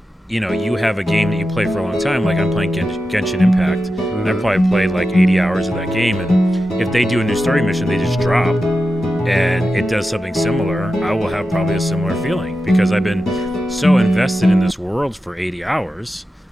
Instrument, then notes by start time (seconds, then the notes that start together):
nylon-string guitar
0.49 A3 E4 G#4 C#5
1.06 E3 E4 G#4 C#5
1.64 A3 E4 G#4 C#5
1.93 E4 G#4 C#5
2.23 E3
2.38 E4 G#4 C#5
2.81 B3 F#4 A4 D5
3.22 F#4 A4 D5
3.39 F#3
3.67 F#4 A4 D5
3.98 B3 F#4 A4 D5
4.25 F#4 A4 D5
4.55 F#3
4.71 F#4 A4 D5
4.97 E4 A4 C#5
5.14 F#3
5.55 E4 A4 C#5
5.71 C#3
5.87 E4 A4 C#5
6.12 E4 A4 C#5
6.29 F#3 E4 A4 C#5
6.70 E4 A4 C#5
6.87 C#3
7.02 E4 A4 C#5
7.28 B3 D4 G#4
7.45 E3
7.86 B3 D4 G#4
8.03 B2
8.18 B3 D4 G#4
8.44 B3 D4 G#4
8.61 E3 B3 D4 G#4
9.02 B3 D4 G#4
9.19 B2
9.34 B3 D4 G#4
9.60 E4 G#4 C#5
9.77 A3
10.35 E3 E4 G#4 C#5
10.93 A3 E4 G#4 C#5
11.21 E4 G#4 C#5
11.51 E3
11.67 E4 G#4 C#5
12.09 B3 F#4 A4 D5
12.67 F#3 F#4 A4 D5
13.26 B3 F#4 A4 D5
13.54 F#4 A4 D5
13.84 F#3
13.99 F#4 A4 D5
14.42 F#3 E4 A4 C#5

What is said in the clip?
you know, you have a game that you play for a long time. Like I'm playing Gen- Genshin Impact, mm-hmm. and I probably played like 80 hours of that game. And if they do a new story mission, they just drop, and it does something similar. I will have probably a similar feeling because I've been so invested in this world for 80 hours